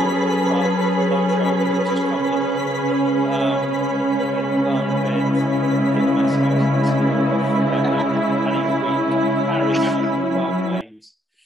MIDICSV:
0, 0, Header, 1, 3, 480
1, 0, Start_track
1, 0, Tempo, 500000
1, 10377, End_track
2, 0, Start_track
2, 0, Title_t, "Synth texture"
2, 0, Program_c, 0, 99
2, 0, Note_on_c, 0, 71, 78
2, 0, Note_on_c, 0, 83, 81
2, 9834, Note_off_c, 0, 71, 0
2, 9844, Note_off_c, 0, 83, 0
2, 10377, End_track
3, 0, Start_track
3, 0, Title_t, "String section"
3, 0, Program_c, 1, 48
3, 0, Note_on_c, 1, 54, 62
3, 0, Note_on_c, 1, 61, 67
3, 0, Note_on_c, 1, 68, 57
3, 0, Note_on_c, 1, 69, 66
3, 2133, Note_on_c, 1, 49, 70
3, 2137, Note_off_c, 1, 54, 0
3, 2144, Note_off_c, 1, 69, 0
3, 2882, Note_on_c, 1, 56, 57
3, 3930, Note_off_c, 1, 68, 0
3, 4775, Note_on_c, 1, 64, 70
3, 9804, Note_on_c, 1, 54, 85
3, 9816, Note_off_c, 1, 49, 0
3, 9817, Note_off_c, 1, 56, 0
3, 10377, Note_off_c, 1, 54, 0
3, 10377, Note_off_c, 1, 61, 0
3, 10377, Note_off_c, 1, 64, 0
3, 10377, End_track
0, 0, End_of_file